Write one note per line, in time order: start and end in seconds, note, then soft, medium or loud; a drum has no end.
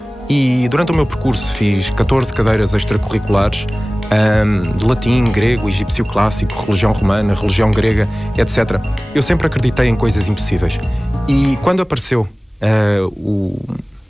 0.00 0.31 G#3 medium
0.00 10.83 G#3 medium
0.00 0.24 A#3 medium
0.00 1.42 C#4 medium
0.00 1.86 D#4 medium
0.00 0.95 G#4 medium
0.00 1.55 G#4 medium
0.00 11.72 G#4 medium
0.00 11.72 A#4 medium
0.00 10.83 B4 medium
0.00 2.46 F5 medium
0.18 0.62 B3 medium
0.32 0.48 G#3 medium
0.49 0.93 G#3 medium
0.62 0.87 B3 medium
0.81 1.31 A#3 medium
0.93 1.34 G#1 medium
0.93 1.10 G#3 medium
0.93 kick loud
0.93 closed hi-hat medium
0.93 cabasa soft
0.93 claves medium
1.10 2.16 G#3 medium
1.10 closed hi-hat soft
1.24 3.10 B3 loud
1.24 cabasa medium
1.41 1.51 G#1 medium
1.41 3.28 C#4 loud
1.41 cabasa soft
1.41 claves medium
1.55 1.72 G#4 loud
1.55 finger snap loud
1.55 closed hi-hat medium
1.55 cabasa soft
1.73 3.42 G#4 medium
1.86 2.26 G#1 medium
1.86 2.03 D#4 loud
1.86 cabasa medium
1.86 claves medium
1.98 11.72 D#5 loud
2.03 2.48 D#4 medium
2.03 kick loud
2.03 closed hi-hat soft
2.03 cabasa soft
2.17 2.33 G#3 loud
2.17 closed hi-hat medium
2.17 cabasa soft
2.34 2.55 F#1 medium
2.34 2.65 G#3 medium
2.34 closed hi-hat soft
2.34 claves medium
2.48 3.72 D#4 medium
2.48 kick medium
2.48 cabasa medium
2.65 2.86 G#1 medium
2.65 2.79 G#3 medium
2.65 cabasa soft
2.79 2.96 G#3 medium
2.79 finger snap medium
2.79 closed hi-hat medium
2.79 cabasa soft
2.79 claves medium
2.96 3.34 G#1 loud
2.96 4.02 G#3 loud
2.96 kick loud
3.10 4.95 B3 loud
3.10 cabasa medium
3.27 5.13 C#4 loud
3.27 closed hi-hat soft
3.27 cabasa soft
3.27 claves medium
3.41 3.81 G#1 loud
3.41 3.59 G#4 loud
3.41 kick loud
3.41 closed hi-hat medium
3.41 cabasa soft
3.58 5.26 G#4 medium
3.58 closed hi-hat soft
3.72 3.90 D#4 loud
3.72 cabasa medium
3.72 claves medium
3.89 3.99 G#1 medium
3.89 4.34 D#4 medium
3.89 cabasa soft
4.03 4.20 G#3 loud
4.03 finger snap loud
4.03 closed hi-hat medium
4.03 cabasa soft
4.20 4.50 G#3 medium
4.20 claves medium
4.33 4.74 G#1 medium
4.33 5.57 D#4 medium
4.33 kick loud
4.33 cabasa medium
4.51 4.64 G#3 medium
4.51 closed hi-hat soft
4.51 cabasa soft
4.64 4.82 G#3 medium
4.64 closed hi-hat medium
4.64 cabasa soft
4.64 claves medium
4.82 5.02 F#1 medium
4.82 5.87 G#3 loud
4.82 closed hi-hat soft
4.95 6.81 B3 loud
4.95 cabasa medium
5.12 5.33 G#1 medium
5.12 6.98 C#4 medium
5.12 cabasa soft
5.12 claves medium
5.26 5.44 G#4 loud
5.26 finger snap loud
5.26 closed hi-hat medium
5.26 cabasa soft
5.44 5.82 G#1 loud
5.44 7.12 G#4 medium
5.57 5.75 D#4 loud
5.57 cabasa medium
5.57 claves medium
5.75 6.19 D#4 medium
5.75 closed hi-hat soft
5.75 cabasa soft
5.88 6.28 G#1 loud
5.88 6.05 G#3 loud
5.88 kick loud
5.88 closed hi-hat medium
5.88 cabasa soft
6.05 6.36 G#3 medium
6.05 closed hi-hat soft
6.05 claves medium
6.19 7.42 D#4 medium
6.19 cabasa medium
6.36 6.46 G#1 medium
6.36 6.49 G#3 medium
6.36 cabasa soft
6.50 6.66 G#3 medium
6.50 finger snap loud
6.50 closed hi-hat medium
6.50 cabasa soft
6.50 claves medium
6.68 7.73 G#3 loud
6.81 7.21 G#1 medium
6.81 8.66 B3 loud
6.81 cabasa medium
6.98 8.84 C#4 loud
6.98 kick loud
6.98 closed hi-hat soft
6.98 cabasa soft
6.98 claves medium
7.12 7.29 G#4 medium
7.12 closed hi-hat medium
7.12 cabasa soft
7.29 7.50 F#1 medium
7.29 8.97 G#4 medium
7.29 closed hi-hat soft
7.43 7.60 D#4 loud
7.43 kick medium
7.43 cabasa medium
7.43 claves medium
7.60 7.81 G#1 medium
7.60 8.05 D#4 medium
7.60 cabasa soft
7.73 7.90 G#3 loud
7.73 finger snap loud
7.73 closed hi-hat medium
7.73 cabasa soft
7.91 8.29 G#1 loud
7.91 8.21 G#3 medium
7.91 kick loud
7.91 claves medium
8.04 9.28 D#4 medium
8.04 cabasa medium
8.22 8.35 G#3 medium
8.22 closed hi-hat soft
8.22 cabasa soft
8.35 8.76 G#1 medium
8.35 8.52 G#3 medium
8.35 kick loud
8.35 closed hi-hat medium
8.35 cabasa soft
8.35 claves medium
8.53 9.58 G#3 loud
8.53 closed hi-hat soft
8.66 9.96 B3 loud
8.66 cabasa medium
8.84 8.93 G#1 medium
8.84 11.31 C#4 medium
8.84 closed hi-hat soft
8.84 cabasa soft
8.84 claves medium
8.98 9.15 G#4 loud
8.98 finger snap loud
8.98 closed hi-hat medium
8.98 cabasa soft
9.15 11.44 G#4 medium
9.28 9.68 G#1 medium
9.28 9.46 D#4 loud
9.28 kick loud
9.28 cabasa medium
9.28 claves medium
9.46 11.72 D#4 medium
9.46 closed hi-hat soft
9.46 cabasa soft
9.59 9.75 G#3 medium
9.59 closed hi-hat medium
9.59 cabasa soft
9.76 10.10 G#1 loud
9.76 10.20 G#3 medium
9.76 closed hi-hat soft
9.76 claves medium
9.90 10.13 A#3 medium
9.90 cabasa medium
10.07 10.17 D#2 medium
10.07 10.52 B3 medium
10.07 closed hi-hat soft
10.07 cabasa soft
10.21 10.38 G#3 medium
10.21 finger snap loud
10.21 closed hi-hat medium
10.21 cabasa soft
10.21 claves medium
10.39 10.77 G#1 loud
10.39 10.82 G#3 medium
10.52 10.76 B3 medium
10.52 cabasa medium
10.69 11.13 A#3 medium
10.69 closed hi-hat soft
10.69 cabasa soft
10.69 claves medium
10.83 11.23 A#1 loud
10.83 11.72 A#2 medium
10.83 10.99 G#3 medium
10.83 11.72 A#4 medium
10.83 kick loud
10.83 closed hi-hat medium
10.83 cabasa soft
10.83 claves medium
10.94 11.72 A#3 medium
11.00 11.72 G#3 loud
11.00 closed hi-hat soft
11.13 11.61 A#3 loud
11.13 high bongo medium
11.13 low conga medium
11.13 cabasa medium
11.26 11.72 F4 medium
11.31 11.41 A#1 medium
11.31 11.72 C#4 loud
11.31 11.72 C#5 medium
11.31 cabasa soft
11.31 claves medium
11.44 11.72 G#4 loud
11.44 finger snap medium
11.44 closed hi-hat medium
11.44 cabasa soft
11.62 11.72 A#3 medium
11.62 low conga loud